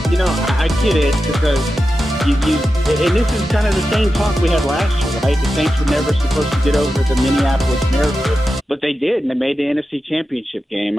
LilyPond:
<<
  \new Staff \with { instrumentName = "Supersaw synth" } { \time 4/4 \key d \dorian \tempo 4 = 139 <e'' g''>8 r16 <c'' e''>8 r16 <b' d''>8 r16 <b' d''>8 <b' d''>4 r16 | <f'' a''>8 r16 <d'' f''>8 r16 <c'' e''>8 r16 <c'' e''>8 <c'' e''>4 r16 | <f'' a''>8 r16 <d'' f''>8 r16 <f' d''>8 r16 <f' d''>8 <f' d''>4 r16 | <g'' b''>8 r16 <e'' g''>8 r16 <c'' e''>8 r16 <d'' f''>8 <c'' e''>4 r16 |
<g'' b''>8 r16 <e'' g''>8 r16 <c'' e''>8 r16 <d'' f''>8 <c'' e''>4 r16 | }
  \new Staff \with { instrumentName = "Acid bass" } { \time 4/4 \key d \dorian a16 e'16 a16 a16 r16 c'16 a16 c'16 a16 e'16 a16 a16 r16 c'16 a16 a16 | a16 f'16 a16 a16 r16 c'16 a16 c'16 a16 f'16 a16 a16 a16 c'16 a16 a16 | a16 f'16 a16 a16 a16 c'16 a16 c'16 a16 f'16 f'16 f'16 d'16 f'16 c'16 a16 | g16 e'16 g16 g'16 g16 c'16 g16 c'16 g16 e'16 g16 g'16 g16 c'16 g16 g'16 |
g16 e'16 g16 g'16 g16 c'16 g16 c'16 g16 e'16 g16 g'16 g16 c'16 g16 g'16 | }
  \new Staff \with { instrumentName = "String section" } { \clef bass \time 4/4 \key d \dorian <c e a e'>8 <c e a e'>8 r16 <c e a e'>16 <c e a e'>8 <c e a e'>8 <c e a e'>8 <c e a e'>8 r16 <c e a e'>16 | <d f a f'>8 <d f a f'>8 r16 <d f a f'>16 <d f a f'>8 <d f a f'>8 <d f a f'>8 <d f a f'>8 r16 <d f a f'>16 | <d f a f'>8 <d f a f'>8 r16 <d f a f'>16 <d f a f'>8 <d f a f'>8 <d f a f'>8 <d f a f'>8 r16 <d f a f'>16 | <c e g e'>8 <c e g e'>8 r16 <c e g e'>16 <c e g e'>8 <c e g e'>8 <c e g e'>8 <c e g e'>8 r16 <c e g e'>16 |
<c e g e'>8 <c e g e'>8 r16 <c e g e'>16 <c e g e'>8 <c e g e'>8 <c e g e'>8 <c e g e'>8 r16 <c e g e'>16 | }
  \new Staff \with { instrumentName = "Analog synth bass" } { \clef bass \time 4/4 \key d \dorian r8 a,,8 r8 a,,8 r8 a,,8 r8 a,,8 | r8 d,8 r8 d,8 r8 d,8 r8 d,8 | r8 d,8 r8 d,8 r8 d,8 r8 c,8 | r8 c,8 r8 c,8 r8 c,8 r8 c,8 |
r8 c,8 r8 c,8 r8 c,8 r8 c,8 | }
  \new DrumStaff \with { instrumentName = "Drums" } \drummode { \time 4/4 <hh bd>16 hh16 <hho cymr>16 hh16 <hc hh bd>16 hh16 <hho bd cymr>16 hh16 <hh bd>16 hh16 <hho cymr>32 hh32 hh16 <hc hh bd>16 hh16 <hho cymr>16 hh16 | <hh bd>16 hh16 <hho cymr>16 hh16 <hc hh bd>16 hh16 <hc hho cymr>16 hh16 <hh bd>16 hh16 <hho cymr>32 hh32 hh16 <hc hh bd>16 hh16 <hho cymr>16 hh16 | <hh bd>16 hh16 <hho cymr>16 hh16 <hc hh bd>16 hh16 <hho bd cymr>16 hh16 <hh bd>16 hh16 <hho cymr>32 hh32 hh16 <hc hh bd>16 hh16 <hho cymr>16 hh16 | <hh bd>16 hh16 <hho cymr>16 hh16 <hc hh bd>16 hh16 <hc hho cymr>16 hh16 <hh bd>16 hh16 <hho cymr>32 hh32 hh16 <hc hh bd>16 hh16 <hho cymr>16 hh16 |
<hh bd>16 hh16 <hho cymr>16 hh16 <hc hh bd>16 hh16 <hho bd cymr>16 hh16 <hh bd>16 hh16 <hho cymr>32 hh32 hh16 <hc hh bd>16 hh16 <hho cymr>16 hh16 | }
>>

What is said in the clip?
You know, I, I get it because you, you, and this is kind of the same talk we had last year, right? The Saints were never supposed to get over the Minneapolis Miracle, but they did, and they made the NFC Championship game.